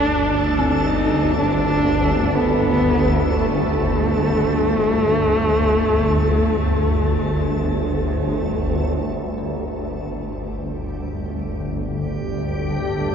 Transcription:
0.00 9.34 G1 medium
0.00 9.35 D2 medium
0.00 0.88 D4 loud
0.00 1.37 F#4 medium
0.00 9.38 A4 medium
0.59 6.53 C4 medium
0.86 1.36 D#4 loud
1.37 2.37 D4 loud
2.35 3.35 B3 medium
3.34 8.34 A3 medium
9.35 13.15 G1 medium
9.35 13.15 D2 medium
9.35 13.15 A2 medium
9.35 13.15 D4 soft
9.35 13.15 G4 medium
10.77 13.15 G3 medium
11.54 13.15 D5 medium
11.62 13.15 A4 medium

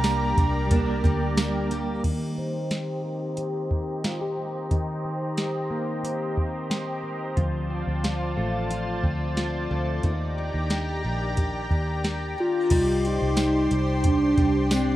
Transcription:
0.00 0.35 C2 loud
0.00 1.03 G3 medium
0.00 0.37 A#3 medium
0.00 0.71 A#3 medium
0.00 0.70 D4 medium
0.00 0.71 D4 medium
0.00 2.01 G4 medium
0.00 0.79 A#4 medium
0.00 2.02 A#4 medium
0.00 2.02 D5 medium
0.00 1.38 A#5 loud
0.00 2.01 A#5 medium
0.00 closed hi-hat medium
0.00 tambourine medium
0.04 snare medium
0.37 1.01 C2 loud
0.37 1.38 A#3 medium
0.37 kick loud
0.37 closed hi-hat medium
0.67 2.58 G3 medium
0.71 2.58 A#3 medium
0.71 2.11 D4 medium
0.71 kick loud
0.71 closed hi-hat medium
0.75 2.07 D4 medium
0.75 2.58 A#4 medium
1.04 2.00 D2 loud
1.04 1.71 G3 medium
1.04 kick medium
1.04 closed hi-hat soft
1.37 2.41 A#3 medium
1.37 snare loud
1.37 closed hi-hat medium
1.37 tambourine medium
1.71 2.04 G3 medium
1.71 closed hi-hat medium
2.04 4.70 D#3 medium
2.04 7.34 G4 medium
2.04 10.00 C5 medium
2.04 7.34 D#5 medium
2.04 7.33 A#5 medium
2.04 kick medium
2.04 closed hi-hat medium
2.04 crash medium
2.38 3.71 C4 medium
2.71 3.37 G4 medium
2.71 snare medium
2.71 closed hi-hat medium
3.04 4.36 A#3 soft
3.37 4.04 G4 medium
3.37 closed hi-hat medium
3.71 5.04 C4 medium
3.71 kick medium
4.04 4.21 F4 medium
4.04 snare medium
4.04 closed hi-hat medium
4.21 5.37 G4 soft
4.37 5.69 A#3 soft
4.71 7.36 D#3 medium
4.71 kick medium
4.71 closed hi-hat medium
5.05 6.37 C4 medium
5.37 6.02 G4 medium
5.37 snare medium
5.37 closed hi-hat medium
5.70 7.02 A#3 medium
6.03 6.69 G4 medium
6.03 closed hi-hat medium
6.37 7.70 C4 soft
6.37 kick medium
6.70 7.44 G4 medium
6.70 snare medium
6.70 closed hi-hat medium
7.03 7.44 A#3 medium
7.36 7.85 D2 medium
7.36 10.04 F3 medium
7.36 10.01 F4 medium
7.36 12.66 D5 medium
7.36 10.01 A5 medium
7.36 kick medium
7.36 closed hi-hat medium
7.70 9.02 C4 medium
7.87 8.35 D2 medium
8.04 8.69 F4 medium
8.04 snare medium
8.04 closed hi-hat medium
8.37 9.01 A1 medium
8.37 9.70 A3 medium
8.71 9.36 F4 medium
8.71 closed hi-hat medium
9.03 9.67 D2 medium
9.03 10.11 C4 medium
9.03 kick medium
9.37 10.11 F4 medium
9.37 snare medium
9.37 closed hi-hat medium
9.71 10.03 D2 medium
9.71 10.11 A3 medium
10.03 10.52 D#2 medium
10.03 12.70 D#3 medium
10.03 12.68 G4 medium
10.03 12.69 G5 medium
10.03 12.69 A#5 medium
10.03 kick medium
10.03 closed hi-hat soft
10.38 11.71 D4 medium
10.54 11.02 D#2 medium
10.70 11.37 G4 soft
10.70 snare medium
10.70 closed hi-hat medium
11.04 11.68 A#1 medium
11.04 12.37 A#3 soft
11.37 12.04 G4 medium
11.37 kick medium
11.37 closed hi-hat medium
11.71 12.34 D#2 loud
11.71 12.71 D4 soft
11.71 kick medium
12.04 14.96 G4 medium
12.04 snare medium
12.04 closed hi-hat medium
12.38 12.78 A#3 soft
12.38 13.09 F4 medium
12.70 13.18 C2 loud
12.70 13.37 G3 medium
12.70 14.04 D#4 medium
12.70 14.96 G4 medium
12.70 14.96 C5 medium
12.70 14.96 D5 medium
12.70 14.96 C6 medium
12.70 kick medium
12.70 closed hi-hat medium
12.70 crash medium
13.05 14.06 D#4 loud
13.05 closed hi-hat soft
13.22 13.69 C2 medium
13.37 14.36 G3 medium
13.37 snare loud
13.37 closed hi-hat medium
13.37 tambourine medium
13.71 14.34 C2 loud
13.71 closed hi-hat medium
14.04 14.75 D4 loud
14.04 kick medium
14.04 closed hi-hat medium
14.37 14.96 C2 loud
14.37 14.96 G3 medium
14.37 kick medium
14.37 closed hi-hat soft
14.71 14.96 C4 medium
14.71 14.96 D4 medium
14.71 snare loud
14.71 closed hi-hat medium
14.71 tambourine medium

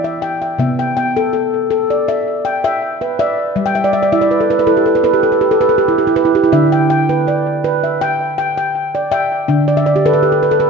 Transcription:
0.00 0.56 E3 medium
0.04 0.58 E5 medium
0.22 0.40 G5 medium
0.42 0.78 G5 soft
0.58 3.52 C3 medium
0.58 0.96 B3 medium
0.58 1.16 E5 medium
0.79 0.96 G5 medium
0.97 1.53 G5 medium
1.17 1.32 A4 medium
1.33 1.69 A4 medium
1.71 2.08 A4 medium
1.90 2.45 D5 medium
2.08 2.45 E5 medium
2.45 2.63 G5 medium
2.64 3.01 E5 medium
2.64 3.19 G5 medium
3.01 3.56 B4 medium
3.19 3.76 D5 medium
3.19 3.56 E5 medium
3.56 6.49 G3 medium
3.66 3.83 G5 medium
3.75 3.92 E5 medium
3.84 4.01 D5 medium
3.93 4.11 E5 medium
4.03 4.20 D5 medium
4.12 4.50 E4 medium
4.12 4.29 E5 medium
4.21 4.39 D5 medium
4.31 4.49 B4 medium
4.41 4.58 A4 medium
4.50 4.58 B4 medium
4.59 4.76 B4 medium
4.67 5.04 E4 medium
4.67 4.85 A4 medium
4.77 4.94 G4 medium
4.86 5.02 A4 medium
4.95 5.03 B4 medium
5.04 5.22 A4 medium
5.04 5.31 B4 medium
5.14 5.31 G4 medium
5.23 5.40 A4 medium
5.32 5.50 B4 medium
5.41 5.59 G4 medium
5.51 5.68 A4 medium
5.61 5.63 B4 medium
5.69 5.87 A4 medium
5.78 5.96 G4 medium
5.88 6.06 E4 medium
5.98 6.15 G4 medium
6.07 6.24 E4 medium
6.16 6.34 G4 medium
6.16 6.53 B4 medium
6.25 6.42 E4 medium
6.35 6.51 G4 medium
6.44 6.61 E4 medium
6.52 9.45 D3 medium
6.52 6.90 D4 medium
6.52 7.09 E5 medium
6.72 6.89 G5 medium
6.90 7.46 G5 medium
7.09 7.46 B4 medium
7.28 7.84 D5 medium
7.64 8.01 B4 medium
7.84 8.38 E5 medium
8.01 8.37 G5 medium
8.38 8.56 G5 medium
8.58 8.60 G5 medium
8.95 9.49 D5 medium
9.11 9.68 E5 medium
9.11 9.49 G5 medium
9.48 10.70 D3 medium
9.48 9.85 D4 medium
9.68 9.84 D5 medium
9.77 9.94 E5 medium
9.86 10.04 D5 medium
9.96 10.13 G4 medium
10.06 10.22 A4 medium
10.06 10.12 B4 medium
10.13 10.31 B4 medium
10.23 10.41 G4 medium
10.32 10.49 A4 medium
10.43 10.59 B4 medium
10.51 10.68 A4 medium
10.60 10.62 B4 medium

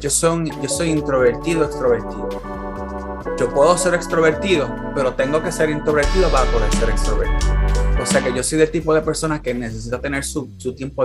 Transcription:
0.50 0.83 D3 medium
0.50 0.83 D4 medium
0.50 0.83 F#4 medium
0.50 0.84 C#5 loud
0.70 0.84 C#5 medium
0.85 1.66 D3 medium
0.85 1.66 D4 medium
0.85 1.67 F#4 medium
0.85 1.17 A4 medium
0.85 1.67 C#5 loud
1.54 1.77 F#3 medium
1.54 1.77 D4 medium
1.54 1.72 A4 medium
1.54 1.77 A4 loud
1.72 1.89 D3 medium
1.72 1.88 D4 medium
1.72 1.88 F#4 medium
1.72 1.89 C#5 medium
1.88 2.38 G3 medium
1.88 2.38 D4 medium
1.88 2.38 F#4 medium
1.88 2.38 B4 loud
2.23 2.41 B4 medium
2.44 3.21 G3 medium
2.44 3.22 D4 medium
2.44 3.22 F#4 medium
2.44 3.22 B4 loud
3.25 3.58 F#3 medium
3.25 3.59 C#4 medium
3.25 3.59 E4 medium
3.25 3.59 B4 medium
3.25 3.77 B4 medium
3.61 4.30 F#3 medium
3.61 4.31 C#4 medium
3.61 4.31 E4 medium
3.61 4.31 B4 loud
3.80 3.94 C#5 medium
4.31 4.47 B2 medium
4.31 4.48 A3 medium
4.31 4.48 D4 medium
4.31 4.49 B4 loud
4.31 4.48 D5 medium
4.49 5.12 B2 medium
4.49 5.12 A3 medium
4.49 5.13 D4 medium
4.49 5.13 B4 loud
5.18 5.97 B2 medium
5.18 5.97 A3 medium
5.18 5.97 D4 medium
5.18 5.98 B4 medium
6.02 7.22 D1 loud
6.02 6.35 D3 medium
6.02 7.05 F#3 medium
6.02 6.35 D4 medium
6.02 7.05 D4 medium
6.02 6.35 F#4 medium
6.02 7.05 A4 medium
6.02 6.35 C#5 loud
6.02 closed hi-hat medium
6.02 crash medium
6.22 6.36 C#5 medium
6.37 7.18 D3 medium
6.37 7.18 D4 medium
6.37 7.18 F#4 medium
6.37 6.69 A4 medium
6.37 7.19 C#5 loud
6.37 closed hi-hat medium
6.72 snare loud
6.72 closed hi-hat medium
7.05 7.24 A4 medium
7.05 closed hi-hat medium
7.24 7.38 E1 loud
7.24 7.40 D3 medium
7.24 7.40 D4 medium
7.24 7.40 F#4 medium
7.24 7.41 C#5 loud
7.40 7.97 G1 loud
7.40 8.39 D3 medium
7.40 7.90 G3 medium
7.40 8.39 B3 medium
7.40 7.90 D4 medium
7.40 7.90 F#4 medium
7.40 8.39 G4 medium
7.40 7.90 B4 loud
7.40 closed hi-hat medium
7.75 7.92 B4 medium
7.75 closed hi-hat medium
7.96 8.39 G3 medium
7.96 8.39 D4 medium
7.96 8.39 F#4 medium
7.96 8.39 B4 loud
8.10 snare loud
8.10 closed hi-hat medium

